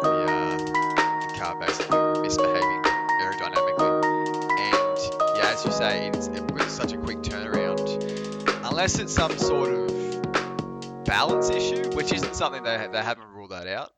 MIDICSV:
0, 0, Header, 1, 5, 480
1, 0, Start_track
1, 0, Key_signature, -6, "minor"
1, 0, Tempo, 468750
1, 42, Time_signature, 4, 2, 24, 8
1, 13425, End_track
2, 0, Start_track
2, 0, Title_t, "Synth bell"
2, 0, Program_c, 0, 98
2, 42, Note_on_c, 0, 87, 81
2, 51, Note_on_c, 0, 75, 67
2, 264, Note_off_c, 0, 87, 0
2, 268, Note_off_c, 0, 75, 0
2, 283, Note_on_c, 0, 82, 77
2, 291, Note_on_c, 0, 94, 63
2, 734, Note_off_c, 0, 82, 0
2, 738, Note_off_c, 0, 94, 0
2, 763, Note_on_c, 0, 83, 78
2, 772, Note_on_c, 0, 95, 65
2, 984, Note_off_c, 0, 83, 0
2, 989, Note_off_c, 0, 95, 0
2, 1002, Note_on_c, 0, 82, 81
2, 1011, Note_on_c, 0, 94, 63
2, 1921, Note_off_c, 0, 82, 0
2, 1926, Note_off_c, 0, 94, 0
2, 1962, Note_on_c, 0, 87, 94
2, 1971, Note_on_c, 0, 75, 74
2, 2413, Note_off_c, 0, 87, 0
2, 2418, Note_off_c, 0, 75, 0
2, 2443, Note_on_c, 0, 85, 79
2, 2450, Note_on_c, 0, 73, 64
2, 2664, Note_off_c, 0, 85, 0
2, 2668, Note_off_c, 0, 73, 0
2, 2682, Note_on_c, 0, 83, 77
2, 2690, Note_on_c, 0, 95, 65
2, 2903, Note_off_c, 0, 83, 0
2, 2908, Note_off_c, 0, 95, 0
2, 2922, Note_on_c, 0, 82, 75
2, 2930, Note_on_c, 0, 94, 66
2, 3143, Note_off_c, 0, 82, 0
2, 3148, Note_off_c, 0, 94, 0
2, 3161, Note_on_c, 0, 82, 80
2, 3170, Note_on_c, 0, 94, 64
2, 3613, Note_off_c, 0, 82, 0
2, 3618, Note_off_c, 0, 94, 0
2, 3643, Note_on_c, 0, 85, 80
2, 3651, Note_on_c, 0, 73, 64
2, 3864, Note_off_c, 0, 85, 0
2, 3868, Note_off_c, 0, 73, 0
2, 3884, Note_on_c, 0, 87, 86
2, 3893, Note_on_c, 0, 75, 63
2, 4105, Note_off_c, 0, 87, 0
2, 4109, Note_off_c, 0, 75, 0
2, 4122, Note_on_c, 0, 82, 79
2, 4131, Note_on_c, 0, 94, 59
2, 4573, Note_off_c, 0, 82, 0
2, 4578, Note_off_c, 0, 94, 0
2, 4603, Note_on_c, 0, 83, 81
2, 4611, Note_on_c, 0, 95, 64
2, 4824, Note_off_c, 0, 83, 0
2, 4829, Note_off_c, 0, 95, 0
2, 4843, Note_on_c, 0, 85, 80
2, 4851, Note_on_c, 0, 73, 61
2, 5294, Note_off_c, 0, 85, 0
2, 5298, Note_off_c, 0, 73, 0
2, 5323, Note_on_c, 0, 87, 82
2, 5331, Note_on_c, 0, 75, 61
2, 5774, Note_off_c, 0, 87, 0
2, 5778, Note_off_c, 0, 75, 0
2, 13425, End_track
3, 0, Start_track
3, 0, Title_t, "Felt piano"
3, 0, Program_c, 1, 0
3, 0, Control_c, 1, 64, 127
3, 0, Note_on_c, 1, 51, 70
3, 0, Note_on_c, 1, 63, 63
3, 0, Note_on_c, 1, 66, 61
3, 0, Note_on_c, 1, 70, 81
3, 19, Note_off_c, 1, 51, 0
3, 19, Note_on_c, 1, 51, 61
3, 33, Note_off_c, 1, 63, 0
3, 33, Note_on_c, 1, 63, 58
3, 46, Note_off_c, 1, 66, 0
3, 46, Note_on_c, 1, 66, 60
3, 59, Note_off_c, 1, 70, 0
3, 59, Note_on_c, 1, 70, 73
3, 1912, Note_off_c, 1, 51, 0
3, 1919, Note_off_c, 1, 63, 0
3, 1926, Note_off_c, 1, 66, 0
3, 1933, Note_off_c, 1, 70, 0
3, 1941, Note_on_c, 1, 51, 67
3, 1954, Note_on_c, 1, 63, 57
3, 1968, Note_on_c, 1, 66, 57
3, 1981, Note_on_c, 1, 70, 74
3, 3833, Note_off_c, 1, 51, 0
3, 3840, Note_off_c, 1, 63, 0
3, 3847, Note_off_c, 1, 66, 0
3, 3854, Note_off_c, 1, 70, 0
3, 3862, Note_on_c, 1, 51, 66
3, 3876, Note_on_c, 1, 63, 62
3, 3889, Note_on_c, 1, 66, 60
3, 3903, Note_on_c, 1, 70, 74
3, 5754, Note_off_c, 1, 51, 0
3, 5761, Note_off_c, 1, 63, 0
3, 5767, Note_off_c, 1, 66, 0
3, 5774, Note_off_c, 1, 70, 0
3, 5782, Note_on_c, 1, 56, 65
3, 5795, Note_on_c, 1, 68, 65
3, 5808, Note_on_c, 1, 71, 62
3, 5813, Control_c, 1, 64, 0
3, 5821, Note_on_c, 1, 75, 79
3, 5978, Control_c, 1, 64, 127
3, 7673, Note_off_c, 1, 56, 0
3, 7680, Note_off_c, 1, 68, 0
3, 7687, Note_off_c, 1, 71, 0
3, 7694, Note_off_c, 1, 75, 0
3, 7704, Note_on_c, 1, 56, 68
3, 7718, Note_on_c, 1, 68, 59
3, 7731, Note_on_c, 1, 71, 62
3, 7744, Note_on_c, 1, 73, 75
3, 9595, Note_off_c, 1, 56, 0
3, 9602, Note_off_c, 1, 68, 0
3, 9608, Note_off_c, 1, 71, 0
3, 9615, Note_off_c, 1, 73, 0
3, 9621, Note_on_c, 1, 54, 64
3, 9634, Note_on_c, 1, 66, 65
3, 9648, Note_on_c, 1, 70, 68
3, 9656, Control_c, 1, 64, 0
3, 9661, Note_on_c, 1, 73, 73
3, 9840, Control_c, 1, 64, 127
3, 11513, Note_off_c, 1, 54, 0
3, 11520, Note_off_c, 1, 66, 0
3, 11527, Note_off_c, 1, 70, 0
3, 11534, Note_off_c, 1, 73, 0
3, 11541, Note_on_c, 1, 54, 69
3, 11554, Note_on_c, 1, 66, 65
3, 11568, Note_on_c, 1, 70, 66
3, 11581, Note_on_c, 1, 75, 70
3, 12536, Control_c, 1, 64, 0
3, 13425, Note_off_c, 1, 54, 0
3, 13425, Note_off_c, 1, 66, 0
3, 13425, Note_off_c, 1, 70, 0
3, 13425, Note_off_c, 1, 75, 0
3, 13425, End_track
4, 0, Start_track
4, 0, Title_t, "808-style bass"
4, 0, Program_c, 2, 38
4, 5802, Note_on_c, 2, 32, 113
4, 6263, Note_off_c, 2, 32, 0
4, 6283, Note_on_c, 2, 39, 106
4, 6628, Note_off_c, 2, 39, 0
4, 6643, Note_on_c, 2, 32, 106
4, 6988, Note_off_c, 2, 32, 0
4, 7003, Note_on_c, 2, 39, 101
4, 7694, Note_off_c, 2, 39, 0
4, 7721, Note_on_c, 2, 32, 114
4, 8881, Note_off_c, 2, 32, 0
4, 8922, Note_on_c, 2, 32, 106
4, 9153, Note_off_c, 2, 32, 0
4, 9162, Note_on_c, 2, 32, 102
4, 9392, Note_off_c, 2, 32, 0
4, 9402, Note_on_c, 2, 32, 105
4, 9633, Note_off_c, 2, 32, 0
4, 9642, Note_on_c, 2, 30, 115
4, 10103, Note_off_c, 2, 30, 0
4, 10122, Note_on_c, 2, 29, 109
4, 10468, Note_off_c, 2, 29, 0
4, 10483, Note_on_c, 2, 30, 101
4, 10828, Note_off_c, 2, 30, 0
4, 10842, Note_on_c, 2, 30, 105
4, 11534, Note_off_c, 2, 30, 0
4, 11561, Note_on_c, 2, 30, 114
4, 12368, Note_off_c, 2, 30, 0
4, 12402, Note_on_c, 2, 42, 105
4, 12517, Note_off_c, 2, 42, 0
4, 13425, End_track
5, 0, Start_track
5, 0, Title_t, "Drums"
5, 43, Note_on_c, 9, 42, 71
5, 146, Note_off_c, 9, 42, 0
5, 283, Note_on_c, 9, 42, 76
5, 386, Note_off_c, 9, 42, 0
5, 523, Note_on_c, 9, 42, 46
5, 602, Note_off_c, 9, 42, 0
5, 602, Note_on_c, 9, 42, 61
5, 683, Note_off_c, 9, 42, 0
5, 683, Note_on_c, 9, 42, 71
5, 763, Note_off_c, 9, 42, 0
5, 763, Note_on_c, 9, 42, 78
5, 843, Note_off_c, 9, 42, 0
5, 843, Note_on_c, 9, 42, 62
5, 924, Note_off_c, 9, 42, 0
5, 924, Note_on_c, 9, 42, 45
5, 996, Note_on_c, 9, 39, 101
5, 1003, Note_on_c, 9, 38, 127
5, 1004, Note_off_c, 9, 42, 0
5, 1004, Note_on_c, 9, 42, 73
5, 1098, Note_off_c, 9, 39, 0
5, 1106, Note_off_c, 9, 38, 0
5, 1106, Note_off_c, 9, 42, 0
5, 1243, Note_on_c, 9, 42, 54
5, 1324, Note_off_c, 9, 42, 0
5, 1324, Note_on_c, 9, 42, 55
5, 1403, Note_off_c, 9, 42, 0
5, 1403, Note_on_c, 9, 42, 55
5, 1483, Note_off_c, 9, 42, 0
5, 1483, Note_on_c, 9, 42, 84
5, 1585, Note_off_c, 9, 42, 0
5, 1715, Note_on_c, 9, 39, 73
5, 1722, Note_on_c, 9, 38, 90
5, 1722, Note_on_c, 9, 46, 81
5, 1817, Note_off_c, 9, 39, 0
5, 1824, Note_off_c, 9, 38, 0
5, 1825, Note_off_c, 9, 46, 0
5, 1842, Note_on_c, 9, 38, 64
5, 1944, Note_off_c, 9, 38, 0
5, 1961, Note_on_c, 9, 42, 73
5, 2064, Note_off_c, 9, 42, 0
5, 2201, Note_on_c, 9, 42, 79
5, 2304, Note_off_c, 9, 42, 0
5, 2442, Note_on_c, 9, 42, 73
5, 2544, Note_off_c, 9, 42, 0
5, 2682, Note_on_c, 9, 42, 75
5, 2784, Note_off_c, 9, 42, 0
5, 2915, Note_on_c, 9, 39, 99
5, 2922, Note_on_c, 9, 38, 123
5, 2922, Note_on_c, 9, 42, 72
5, 3017, Note_off_c, 9, 39, 0
5, 3024, Note_off_c, 9, 38, 0
5, 3025, Note_off_c, 9, 42, 0
5, 3162, Note_on_c, 9, 42, 66
5, 3265, Note_off_c, 9, 42, 0
5, 3403, Note_on_c, 9, 42, 83
5, 3505, Note_off_c, 9, 42, 0
5, 3643, Note_on_c, 9, 42, 83
5, 3746, Note_off_c, 9, 42, 0
5, 3883, Note_on_c, 9, 42, 72
5, 3986, Note_off_c, 9, 42, 0
5, 4123, Note_on_c, 9, 42, 80
5, 4225, Note_off_c, 9, 42, 0
5, 4363, Note_on_c, 9, 42, 62
5, 4442, Note_off_c, 9, 42, 0
5, 4442, Note_on_c, 9, 42, 63
5, 4522, Note_off_c, 9, 42, 0
5, 4522, Note_on_c, 9, 42, 60
5, 4602, Note_off_c, 9, 42, 0
5, 4602, Note_on_c, 9, 42, 76
5, 4682, Note_off_c, 9, 42, 0
5, 4682, Note_on_c, 9, 42, 62
5, 4762, Note_off_c, 9, 42, 0
5, 4762, Note_on_c, 9, 42, 47
5, 4834, Note_on_c, 9, 39, 102
5, 4842, Note_off_c, 9, 42, 0
5, 4842, Note_on_c, 9, 38, 127
5, 4842, Note_on_c, 9, 42, 72
5, 4936, Note_off_c, 9, 39, 0
5, 4944, Note_off_c, 9, 38, 0
5, 4944, Note_off_c, 9, 42, 0
5, 5082, Note_on_c, 9, 42, 40
5, 5162, Note_off_c, 9, 42, 0
5, 5162, Note_on_c, 9, 42, 43
5, 5242, Note_off_c, 9, 42, 0
5, 5242, Note_on_c, 9, 42, 51
5, 5322, Note_off_c, 9, 42, 0
5, 5322, Note_on_c, 9, 42, 53
5, 5402, Note_off_c, 9, 42, 0
5, 5402, Note_on_c, 9, 42, 60
5, 5482, Note_off_c, 9, 42, 0
5, 5482, Note_on_c, 9, 42, 66
5, 5554, Note_on_c, 9, 39, 71
5, 5562, Note_on_c, 9, 38, 85
5, 5562, Note_on_c, 9, 46, 82
5, 5584, Note_off_c, 9, 42, 0
5, 5657, Note_off_c, 9, 39, 0
5, 5664, Note_off_c, 9, 38, 0
5, 5665, Note_off_c, 9, 46, 0
5, 5802, Note_on_c, 9, 36, 116
5, 5802, Note_on_c, 9, 42, 72
5, 5904, Note_off_c, 9, 42, 0
5, 5905, Note_off_c, 9, 36, 0
5, 6042, Note_on_c, 9, 42, 77
5, 6145, Note_off_c, 9, 42, 0
5, 6282, Note_on_c, 9, 42, 72
5, 6385, Note_off_c, 9, 42, 0
5, 6522, Note_on_c, 9, 42, 76
5, 6625, Note_off_c, 9, 42, 0
5, 6643, Note_on_c, 9, 36, 109
5, 6746, Note_off_c, 9, 36, 0
5, 6755, Note_on_c, 9, 39, 105
5, 6762, Note_on_c, 9, 38, 120
5, 6763, Note_on_c, 9, 42, 74
5, 6857, Note_off_c, 9, 39, 0
5, 6865, Note_off_c, 9, 38, 0
5, 6865, Note_off_c, 9, 42, 0
5, 7002, Note_on_c, 9, 36, 97
5, 7002, Note_on_c, 9, 42, 62
5, 7104, Note_off_c, 9, 42, 0
5, 7105, Note_off_c, 9, 36, 0
5, 7242, Note_on_c, 9, 42, 83
5, 7344, Note_off_c, 9, 42, 0
5, 7482, Note_on_c, 9, 42, 81
5, 7585, Note_off_c, 9, 42, 0
5, 7722, Note_on_c, 9, 42, 72
5, 7824, Note_off_c, 9, 42, 0
5, 7962, Note_on_c, 9, 42, 79
5, 8065, Note_off_c, 9, 42, 0
5, 8203, Note_on_c, 9, 42, 45
5, 8283, Note_off_c, 9, 42, 0
5, 8283, Note_on_c, 9, 42, 59
5, 8362, Note_off_c, 9, 42, 0
5, 8362, Note_on_c, 9, 42, 73
5, 8442, Note_off_c, 9, 42, 0
5, 8442, Note_on_c, 9, 42, 76
5, 8522, Note_off_c, 9, 42, 0
5, 8522, Note_on_c, 9, 42, 60
5, 8602, Note_off_c, 9, 42, 0
5, 8602, Note_on_c, 9, 42, 45
5, 8674, Note_on_c, 9, 39, 101
5, 8681, Note_off_c, 9, 42, 0
5, 8681, Note_on_c, 9, 38, 125
5, 8681, Note_on_c, 9, 42, 73
5, 8776, Note_off_c, 9, 39, 0
5, 8783, Note_off_c, 9, 38, 0
5, 8784, Note_off_c, 9, 42, 0
5, 8921, Note_on_c, 9, 42, 56
5, 8922, Note_on_c, 9, 36, 94
5, 9002, Note_off_c, 9, 42, 0
5, 9002, Note_on_c, 9, 42, 56
5, 9024, Note_off_c, 9, 36, 0
5, 9082, Note_off_c, 9, 42, 0
5, 9082, Note_on_c, 9, 42, 54
5, 9162, Note_off_c, 9, 42, 0
5, 9162, Note_on_c, 9, 36, 93
5, 9162, Note_on_c, 9, 42, 84
5, 9264, Note_off_c, 9, 36, 0
5, 9264, Note_off_c, 9, 42, 0
5, 9393, Note_on_c, 9, 39, 70
5, 9401, Note_on_c, 9, 36, 95
5, 9401, Note_on_c, 9, 38, 89
5, 9401, Note_on_c, 9, 46, 81
5, 9496, Note_off_c, 9, 39, 0
5, 9503, Note_off_c, 9, 38, 0
5, 9504, Note_off_c, 9, 36, 0
5, 9504, Note_off_c, 9, 46, 0
5, 9521, Note_on_c, 9, 38, 67
5, 9624, Note_off_c, 9, 38, 0
5, 9641, Note_on_c, 9, 42, 73
5, 9642, Note_on_c, 9, 36, 112
5, 9744, Note_off_c, 9, 36, 0
5, 9744, Note_off_c, 9, 42, 0
5, 9882, Note_on_c, 9, 42, 78
5, 9984, Note_off_c, 9, 42, 0
5, 10122, Note_on_c, 9, 42, 71
5, 10224, Note_off_c, 9, 42, 0
5, 10363, Note_on_c, 9, 42, 76
5, 10465, Note_off_c, 9, 42, 0
5, 10483, Note_on_c, 9, 36, 104
5, 10585, Note_off_c, 9, 36, 0
5, 10595, Note_on_c, 9, 39, 104
5, 10602, Note_on_c, 9, 38, 120
5, 10602, Note_on_c, 9, 42, 74
5, 10697, Note_off_c, 9, 39, 0
5, 10704, Note_off_c, 9, 38, 0
5, 10705, Note_off_c, 9, 42, 0
5, 10842, Note_on_c, 9, 36, 96
5, 10842, Note_on_c, 9, 42, 61
5, 10944, Note_off_c, 9, 42, 0
5, 10945, Note_off_c, 9, 36, 0
5, 11082, Note_on_c, 9, 42, 85
5, 11185, Note_off_c, 9, 42, 0
5, 11322, Note_on_c, 9, 42, 81
5, 11425, Note_off_c, 9, 42, 0
5, 11562, Note_on_c, 9, 42, 72
5, 11665, Note_off_c, 9, 42, 0
5, 11803, Note_on_c, 9, 42, 76
5, 11905, Note_off_c, 9, 42, 0
5, 12043, Note_on_c, 9, 42, 59
5, 12123, Note_off_c, 9, 42, 0
5, 12123, Note_on_c, 9, 42, 62
5, 12202, Note_off_c, 9, 42, 0
5, 12202, Note_on_c, 9, 42, 61
5, 12282, Note_off_c, 9, 42, 0
5, 12282, Note_on_c, 9, 42, 77
5, 12361, Note_off_c, 9, 42, 0
5, 12361, Note_on_c, 9, 42, 62
5, 12403, Note_on_c, 9, 36, 111
5, 12441, Note_off_c, 9, 42, 0
5, 12441, Note_on_c, 9, 42, 46
5, 12505, Note_off_c, 9, 36, 0
5, 12522, Note_on_c, 9, 36, 106
5, 12522, Note_on_c, 9, 38, 92
5, 12544, Note_off_c, 9, 42, 0
5, 12624, Note_off_c, 9, 36, 0
5, 12624, Note_off_c, 9, 38, 0
5, 13425, End_track
0, 0, End_of_file